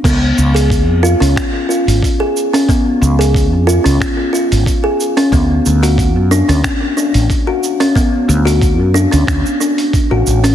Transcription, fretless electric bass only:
\new Staff \with { instrumentName = "Fretless electric bass" } { \clef bass \time 4/4 \tempo 4 = 91 cis,8 cis,8. eis,8 cis,16 r8. gis,,16 r4 | r8 cis,8. eis,8 cis,16 r8. gis,,16 r4 | d,8 d,8. fis,8 d,16 r8. a,,16 r4 | r8 d,8. fis,8 d,16 d,16 r4 a,,16 a,,8 | }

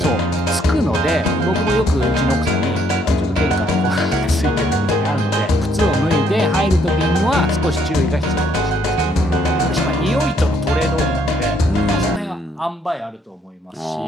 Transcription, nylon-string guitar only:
\new Staff \with { instrumentName = "Nylon-string guitar" } { \time 4/4 \key f \minor \tempo 4 = 98 << { <bes ees' aes'>8 r8 <bes ees' aes'>8. r16 <bes ees' aes'>8 <bes ees' aes'>8. <bes ees' aes'>8. | <bes fes' aes'>4 <bes fes' aes'>16 r16 <bes fes' aes'>8 <bes fes' aes'>16 r16 <bes fes' aes'>8. <bes fes' aes'>8. | <c' g' bes'>4 <c' g' bes'>8 <c' g' bes'>16 r16 <c' g' bes'>16 r16 <c' g' bes'>8 r16 <c' g' bes'>8. | <ges des' f'>4 <ges des' f'>16 r16 <ges des' f'>8 <c' ges' a'>8 <c' ges' a'>8 r16 <c' ges' a'>8 <f c' ees'>16~ |
<f c' ees'>8. r16 <f c' ees'>8 r16 <f c' ees'>16 <f c' ees'>16 r16 <f c' ees'>8 r16 <f c' ees'>8. | } \\ { f4 c4 f4 c4 | ges4 des4 ges4 des4 | aes4 ees4 aes4 ees4 | ees4 bes,4 aes4 ees4 |
des4 aes,4 des4 aes,4 | } >> }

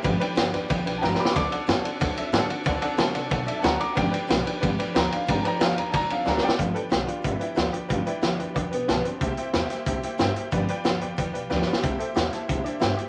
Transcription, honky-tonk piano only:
\new Staff \with { instrumentName = "Honky-tonk piano" } { \time 4/4 \key g \mixolydian \tempo 4 = 183 <b' d'' g''>8 <b' d'' g''>8 <b' d'' g''>8 <b' d'' g''>8 <b' d'' g''>8 <b' d'' g''>8 <b' d'' g''>8 <b' d'' g''>8 | <a' d'' fis''>8 <a' d'' fis''>8 <a' d'' fis''>8 <a' d'' fis''>8 <a' d'' fis''>8 <a' d'' e''>8 <a' d'' fis''>8 <a' d'' fis''>8 | <a' d'' fis''>8 <a' d'' fis''>8 <a' d'' a''>8 <a' d'' fis''>8 <a' d'' fis''>8 <a' d'' e''>8 <a' d'' fis''>8 <a' d'' fis''>8 | <b' d'' g''>8 <b' d'' g''>8 <b' d'' g''>8 <b' d'' g''>8 <b' d'' g''>8 <b' d'' g''>8 <b' d'' g''>8 <b' d'' g''>8 |
<b' d'' g''>8 <b' d'' g''>8 <b' d'' a''>8 <b' d'' g''>8 <a' d'' fis''>8 <a' d'' fis''>8 <a' d'' fis''>8 <a' d'' fis''>8 | <b' d'' g''>8 <b' d'' g''>8 <b' d'' g''>8 <b' d'' g''>8 <b' d'' e''>8 <b' d'' g''>8 <b' d'' g''>8 <b' d'' g''>8 | <b' d'' g''>8 <b' d'' g''>8 <b' d'' g''>8 <b' d'' g''>8 <b' d'' g''>8 <b' d'' g''>8 <b' d'' a''>8 <b' d'' g''>8 | <c'' e'' g''>8 <c'' e'' g''>8 <c'' e'' g''>8 <c'' e'' g''>8 <c'' e'' g''>8 <c'' e'' g''>8 <c'' e'' g''>8 <c'' e'' g''>8 |
<b' d'' g''>8 <b' d'' g''>8 <b' d'' g''>8 <b' d'' g''>8 <b' d'' g''>8 <b' d'' g''>8 <b' d'' g''>8 <b' d'' g''>8 | <c'' e'' g''>8 <c'' e'' g''>8 <c'' e'' g''>8 <c'' e'' a''>8 <c'' e'' g''>8 <c'' e'' g''>8 <c'' e'' g''>8 <c'' e'' g''>8 | }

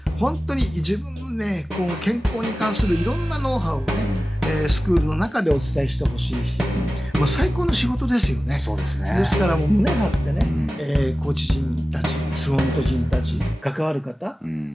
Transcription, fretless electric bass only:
\new Staff \with { instrumentName = "Fretless electric bass" } { \clef bass \time 5/4 \key des \mixolydian \tempo 4 = 110 ees,1~ ees,4 | aes,,2 aes,,4. aes,,8 aes,,8 r8 | ces,4 ces,2 ces,8 ces,8 ces,8 ces,16 r16 | des,2 des,4. des,8 d,8 r8 |
ees,4 ees,2 ees,8 ees,8 ees,8 a,,16 r16 | }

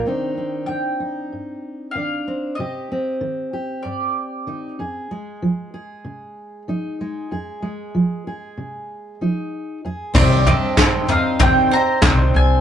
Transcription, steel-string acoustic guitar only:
\new Staff \with { instrumentName = "Steel-string acoustic guitar" } { \clef bass \time 4/4 \key c \minor \tempo 4 = 95 << { <ees c' d' ees'>8 c'4 ees'4. d'8 c'8 | g'8 c'4 g'4. ees'8 aes'8 | aes4 aes'4. ees'8 aes8 aes'8 | aes4 aes'4. ees'4 aes'8 |
r1 | } \\ { c4 ees4 g,4 ees4 | c4 ees4 g,4 ees8 f,8~ | f,8 f4 c4 f4 f,8~ | f,8 f4 c4 f4 f,8 |
r1 | } >> }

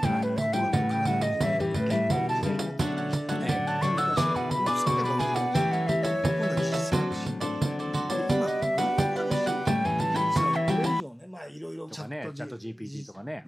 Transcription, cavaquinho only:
\new Staff \with { instrumentName = "Cavaquinho" } { \time 4/4 \key a \mixolydian \tempo 4 = 87 r1 | <d' a' cis'' fis''>16 <a' cis'' fis''>16 r16 <a' cis'' fis''>8 <a' cis'' fis''>16 <d' a' cis'' fis''>16 <a' cis'' fis''>16 <e' gis' b' d''>8 r16 <gis' b' d''>8 <gis' b' d''>16 <e' gis' b' d''>16 <gis' b' d''>16 | <g' a' cis'' e''>16 <a' cis'' e''>16 r16 <a' cis'' e''>8 <a' cis'' e''>16 <g' a' cis'' e''>16 <a' cis'' e''>16 <fis' a' c'' d''>8 r16 <a' c'' d''>8 <a' c'' d''>16 <fis' a' c'' d''>16 <a' c'' d''>16 | <d' g' b' fis''>16 <g' b' fis''>16 r16 <g' b' fis''>8 <g' b' fis''>16 <d' g' b' fis''>16 <g' b' fis''>16 <g' a' cis'' g''>8 r16 <a' cis'' g''>8 <a' cis'' g''>16 <g' a' cis'' g''>16 <a' cis'' g''>16 | }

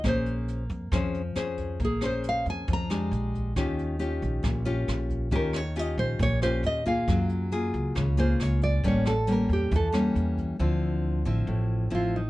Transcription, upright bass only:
\new Staff \with { instrumentName = "Upright bass" } { \clef bass \time 4/4 \key bes \minor \tempo 4 = 136 bes,,4. f,8 f,4 f,4 | bes,,4. f,8 f,4 bes,,4 | ees,4. bes,,8 bes,,4 bes,,4 | ees,4. bes,,8 bes,,4 ees,4 |
ges,4. des,8 des,4 des,4 | a,,4. e,8 e,4 e,4 | \key d \minor d,4. a,,8 a,,4 a,,4 | }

